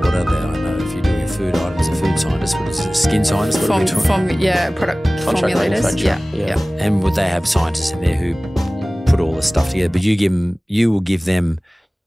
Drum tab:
CC |----------------|----------------|----------------|x---------------|
SD |------------o---|------------o---|----o-------o---|----o-------o---|
T2 |------------o--o|------------o--o|--o---------o--o|----------------|
FT |oo-o-oo-o-o---o-|oo-o-oo-o-o---o-|oo-o--o-o-o--oo-|o--o--o-o--o---o|
BD |o-o-----o-----o-|--o-----o-------|o-------o-------|o---o---o---o---|

CC |----------------|
SD |----o-------o---|
T2 |----------------|
FT |o--o--o-o--o---o|
BD |o---o---o---o---|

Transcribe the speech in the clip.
What are they? I know if you're doing a food item as a food scientist, what is it? Skin scientist? What are we doing? form, yeah, product Contract formulators. Yeah. Yeah. yeah. and would they have scientists in there who put all the stuff together? But you give them, you will give them